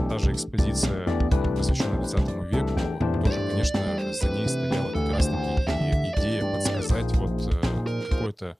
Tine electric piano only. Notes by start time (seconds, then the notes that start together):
Already playing: E3 A3 D4 G4 A4
0.58 E3 A3 D4 G4 D5
1.06 E3 A3 D4 G4 D5
1.32 E3 A3 D4 G4 B4
1.79 E3 A3 D4 G4 C5
2.04 B4
2.28 D5
2.53 E3 A3 D4 G4 A4 E5
2.77 G5
3.01 E3 A3 D4 G4 C5 A5
3.25 E3 A3 D4 G4 C5
3.74 E3 A3 D4 G4 A4
4.22 E3 A3 C4 D4 G4
4.70 E3 A3 D4 G4 B4
5.19 E3 A3 D4 G4 C5
5.69 E3 A3 D4 G4 A4
6.17 E3 A3 D4 G4 D5
6.65 E3 A3 D4 G4 D5
6.90 F3 A#3 D#4 G#4 C5
7.63 F3 A#3 D#4 G#4 C5
8.11 F3 A#3 D#4 G#4 C5